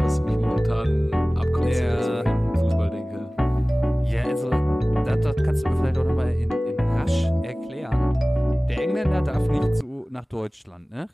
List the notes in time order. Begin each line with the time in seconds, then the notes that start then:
Already playing: B4
0.00 D2 F#3 A3 D4 F#4
0.27 A1 A4
0.43 F#3 A3 D4 F#4
0.51 B4
0.56 A1 A4
0.84 D2 G4
1.12 E1 G3 B3 D4 F#4
1.42 A4
1.56 G3 B3 D4 F#4
1.63 B4
1.71 A4
1.81 G4
1.90 A4
1.97 G3 B3 D4 F#4 B4
2.25 A1 A3 B3 C#4 E4
2.54 E2 C#5
2.71 E5
3.38 B1 A3 C#4 D4 F#4
3.69 D5
3.82 A3 C#4 D4 F#4
4.23 A3 C#4 D4 F#4 B4
4.52 D2 F#3 A3 D4 F#4
4.80 A1 A4
4.96 F#3 A3 D4 F#4
5.09 A1 A4
5.37 D2 G4
5.65 E1 G3 B3 D4 F#4
5.95 A4
6.09 G3 B3 D4 F#4
6.50 G3 B3 D4 F#4 B4
6.78 A1 A3 B3 C#4 E4
7.07 E2 C#5
7.24 E5
7.92 B1 A3 C#4 D4 F#4
8.15 E5
8.21 D5
8.35 A3 C#4 D4 F#4
8.76 A3 C#4 D4 F#4 B4
9.05 D2 F#3 A3 D4 F#4
9.33 A1 A4
9.48 F#3 A3 D4 F#4
9.61 A1 A4